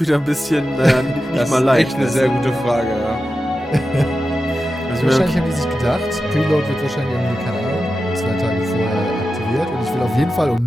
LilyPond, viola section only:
\new Staff \with { instrumentName = "Viola section" } { \time 4/4 \key cis \minor \tempo 4 = 68 << { e'8 dis8 cis'2. | cis'4 b2 b4~ | b4 cis'4 dis'8 e'8 dis'4 | } \\ { gis4 gis4 gis8 b8 b8 a8 | gis4 gis8 a8 b8 gis8 b4 | a8 gis8 a4 b4 a4 | } >> }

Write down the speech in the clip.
wieder ein bisschen, naja, nicht das mal leid. Das ist echt eine sehr gute Frage, ja. also wahrscheinlich haben die sich gedacht, Preload wird wahrscheinlich irgendwie, keine Ahnung, zwei Tage vorher aktiviert und ich will auf jeden Fall um